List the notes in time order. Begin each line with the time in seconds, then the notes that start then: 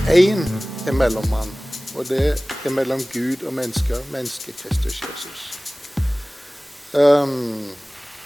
Already playing: C3 G3 A3
0.15 cabasa
0.46 A2, cabasa
0.61 cabasa
0.79 cabasa
0.92 kick
1.10 cabasa
1.23 kick, cabasa
1.42 cabasa
1.73 cabasa
1.87 cabasa
2.05 cabasa
2.18 kick
2.37 cabasa
2.50 clap, cabasa
2.68 cabasa
3.00 cabasa
3.13 cabasa
3.31 cabasa
3.63 cabasa
3.76 kick, cabasa
3.94 cabasa
4.26 cabasa
4.40 cabasa
4.58 cabasa
4.71 kick
4.89 cabasa
5.03 clap, cabasa
5.21 cabasa
5.52 cabasa
5.66 cabasa
5.83 cabasa
5.97 kick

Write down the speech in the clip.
én er mellommann Og det er mellom Gud og mennesker, mennesket Kristus Jesus. Um,